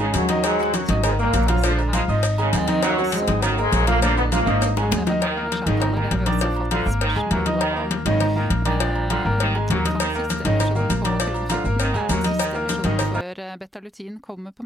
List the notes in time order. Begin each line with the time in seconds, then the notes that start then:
Already playing: G#1
0.00 C#3 G#3 D#4 G#4 G#5, high conga
0.14 D#2 F#2 F#3, cowbell, high conga, maracas
0.29 D#3 D#4 D#5, cowbell, high conga, low agogo, maracas
0.44 G#2 F#3 G#3, cowbell, low agogo, maracas
0.59 F#3 F#4 F#5, high conga, maracas
0.74 F#2 F#3, cowbell, high conga, low agogo, maracas
0.89 G#1 D#4 D#5 D#6, cowbell, high conga, maracas
1.04 G#2 D#3 G#3, cowbell, high conga, low conga, low agogo, maracas
1.19 A#2 A#3 A#4 A#5, high conga, maracas
1.33 A#1 F#3, cowbell, high conga, low timbale, low agogo, maracas
1.48 F#2 F3 F#3 F4 F5, cowbell, high conga, low agogo, maracas
1.63 D3 F3 D4 F4 D5, cowbell, high conga, maracas
1.79 low agogo, maracas
1.93 F3 G#3 F4 F5, cowbell, high conga, low agogo, maracas
2.08 G#1 F3 D#4 D#5 D#6, high conga, maracas
2.23 cowbell, high conga, low agogo, maracas
2.38 C#3 D#3 G#3 D#4 G#4 G#5, high conga, low agogo, maracas
2.53 D#2, cowbell, high conga, maracas
2.68 D#3 D#4 D#5, cowbell, high conga, low agogo, maracas
2.83 F#2 F#3, cowbell, high conga, low agogo, maracas
2.98 F#3 F#4 F#5, high conga, maracas
3.12 G#2 G#3, cowbell, high conga, low agogo, maracas
3.27 G#1 D#4 D#5 D#6, cowbell, high conga, maracas
3.42 F#2 D#3 F#3, cowbell, high conga, low conga, low agogo, maracas
3.58 G#2 G#3 A#3 A#4 A#5, high conga, maracas
3.72 A#1 F#3, cowbell, high conga, low agogo, maracas
3.87 A#2 F3 A#3 F4 F5, cowbell, high conga, low agogo, maracas
4.02 A#2 D3 F3 A#3 D4 D5, cowbell, high conga, maracas
4.17 B2 B3, high conga, low agogo, maracas
4.32 A#2 F3 G#3 A#3 F4 F5, cowbell, high conga, high timbale, low agogo, maracas
4.47 G#1 F3 D#4 D#5 D#6, high conga, high timbale, maracas
4.62 cowbell, high conga, high timbale, low agogo, maracas
4.76 C#3 G#3 G#4 G#5, high bongo, high conga, low agogo, maracas
4.91 D#2, cowbell, high bongo, high conga, low timbale, maracas
5.07 D#3 D#4 D#5, cowbell, low bongo, high conga, low timbale, low agogo, maracas
5.21 D#3, cowbell, high conga, low agogo
5.37 A#3 A#4 A#5, high conga
5.52 cowbell, high conga, low agogo
5.66 G#1 C#3 D#3 D#4 D#5, cowbell, high conga
5.81 cowbell, high conga, low conga, low agogo
5.96 D#3 A#3 A#4 A#5, high conga, low conga
6.11 A#1, cowbell, high conga, low timbale, low agogo
6.26 D#3 D4 D5 D6, cowbell, high conga, low agogo
6.41 F3 D4 D5, cowbell
6.56 low agogo
6.71 D3 F3 F4 F5, cowbell, high conga, low agogo
6.86 G#1 A#3 A#4 A#5, high conga
7.01 D#3, cowbell, high conga, low agogo
7.16 C#2 G#3 G#4 G#5, high conga, low agogo
7.31 D#2 F#3 A#3 A#4 A#5, cowbell, high conga
7.46 D#4 D#5 D#6, cowbell, high conga, low agogo
7.61 D#3, cowbell, high conga, low agogo
7.76 A#3 A#4 A#5, high conga
7.91 cowbell, high conga, low agogo
8.05 G#1 C#3 D#3 D#4 D#5, cowbell, high conga
8.20 cowbell, high conga, low conga, low agogo
8.36 D#3 A#3 A#4 A#5, high conga, low conga
8.50 A#1, cowbell, high conga, low agogo
8.65 D#3 D4 D5 D6, cowbell, high conga, low agogo
8.80 F3 D4 D5, cowbell
8.95 high conga, low agogo
9.10 D3 F3 F4 F5, cowbell, high conga, low agogo
9.25 G#1 A#3 A#4 A#5, high conga
9.40 D#3, cowbell, high conga, low agogo
9.55 G#3 G#4 G#5, high conga, low agogo
9.70 D#2 F#3 A#3 A#4 A#5, cowbell, high conga, low timbale
9.85 D#4 D#5 D#6, cowbell, high conga, low agogo
10.00 D#3, cowbell, high conga, low agogo, maracas
10.15 A#3 A#4 A#5, high conga, maracas
10.30 cowbell, high conga, low agogo, maracas
10.45 G#1 C#3 D#3 D#4 D#5, cowbell, high conga, maracas
10.60 cowbell, high conga, low conga, low agogo, maracas
10.75 D#3 A#3 A#4 A#5, high conga, low conga, maracas
10.89 A#1, cowbell, high conga, low timbale, low agogo, maracas
11.04 D#3 D4 D5 D6, cowbell, high conga, low agogo, maracas
11.20 F3 D4 D5, cowbell, maracas
11.34 high conga, low agogo, maracas
11.49 D3 F3 F4 F5, cowbell, high conga, low agogo, maracas
11.64 G#1 A#3 A#4 A#5, high conga, maracas
11.79 D#3, cowbell, high conga, low agogo, maracas
11.94 C#2 G#3 G#4 G#5, high conga, low agogo, maracas
12.09 D#2 F#3 A#3 A#4 A#5, cowbell, high conga, low timbale, maracas
12.24 D#4 D#5 D#6, cowbell, high conga, low agogo, maracas
12.39 D#3, cowbell, high conga, low agogo, maracas
12.54 A#3 A#4 A#5, maracas
12.69 cowbell, high conga, low agogo, maracas
12.84 G#1 C#3 D#3 D#4 D#5, cowbell, high conga, maracas
12.99 cowbell, high conga, low conga, low agogo, maracas
13.14 D#3 A#3 A#4 A#5, high conga, maracas